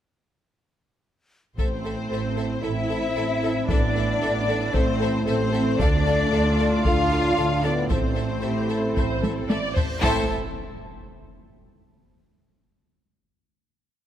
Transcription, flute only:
1.57 2.65 C5 soft
2.63 3.69 E5 medium
3.69 4.75 D5 medium
4.74 5.26 C5 medium
5.27 5.81 C5 medium
5.79 6.84 D5 medium
6.84 7.65 F5 medium
7.64 7.89 D5 medium
7.90 9.46 C5 medium
10.03 10.32 A5 medium

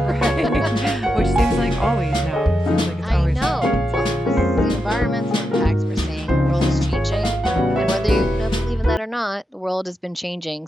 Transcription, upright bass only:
0.00 0.39 C#2 medium
0.43 muted upright bass stroke soft
0.54 1.03 G#1 medium
1.06 1.17 G#1 medium
1.18 1.48 F#1 medium
1.50 1.80 F1 medium
1.82 2.30 C#2 medium
2.34 muted upright bass stroke soft
2.46 3.06 F2 medium
3.10 3.39 C#2 medium
3.41 3.71 B1 medium
3.74 4.34 A#1 medium
4.37 4.67 F2 medium
4.69 4.99 A1 medium
5.01 5.62 A#2 medium
5.65 5.95 G#2 medium
5.97 6.27 D2 medium
6.29 6.89 C#2 medium
6.93 7.41 G#1 medium
7.45 7.56 E2 medium
7.56 8.17 A1 medium
8.20 8.80 E1 medium
8.84 8.97 D2 medium

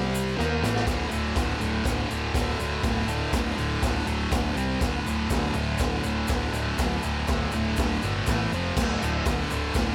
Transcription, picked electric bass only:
0.00 0.34 C2 loud
0.39 0.62 D#2 loud
0.63 0.86 A1 medium
0.87 1.05 D1 medium
1.12 1.30 D1 medium
1.36 1.55 D1 medium
1.62 1.80 D1 medium
1.85 2.04 D1 medium
2.11 2.29 D1 medium
2.35 2.53 D1 loud
2.60 2.78 D1 medium
2.84 3.02 D1 loud
3.07 3.26 D1 loud
3.33 3.52 D1 medium
3.58 3.77 D1 medium
3.83 4.01 D1 medium
4.07 4.26 D1 medium
4.32 4.50 D1 medium
4.56 4.75 C2 medium
4.81 5.00 D1 loud
5.07 5.25 D1 medium
5.30 5.49 D1 loud
5.55 5.74 D1 medium
5.80 5.98 D1 loud
6.05 6.23 D1 loud
6.29 6.48 D1 loud
6.53 6.72 D1 medium
6.79 6.97 D1 loud
7.05 7.23 D1 medium
7.29 7.47 D1 medium
7.54 7.72 D1 medium
7.78 7.96 D1 loud
8.04 8.21 G1 medium
8.28 8.46 A1 medium
8.53 8.71 F1 medium
8.77 8.95 D1 loud
9.03 9.20 D1 medium
9.26 9.44 D1 medium
9.51 9.69 D1 medium
9.75 9.93 D1 loud

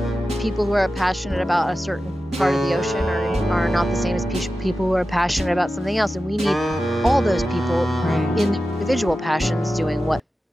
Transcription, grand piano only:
0.00 1.32 G#3 soft
0.00 1.32 C4 soft
0.00 1.29 C#4 soft
0.00 1.33 F4 soft
0.30 1.10 G#4 soft
0.79 1.26 A#4 soft
1.24 3.31 G3 soft
1.24 3.32 A#4 soft
1.30 3.34 C#4 soft
1.34 3.36 E4 soft
3.30 7.37 F#3 soft
3.30 7.39 A#3 soft
3.37 7.41 G#3 soft
3.37 5.38 D#4 soft
5.38 7.40 C#4 soft
5.38 7.41 D#4 soft
8.02 9.39 F3 medium
8.02 9.41 G#3 medium
8.10 9.43 B3 soft
8.10 9.45 D#4 medium
8.40 9.20 G#4 soft
8.89 9.42 F4 soft
9.42 10.20 F#3 medium
9.42 10.20 G#3 soft
9.42 10.20 D4 soft
9.42 10.20 F4 medium

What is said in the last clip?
people who are passionate about a certain part of the ocean are are not the same as pe- people who are passionate about something else and we need all those people Right. in the individual passions doing what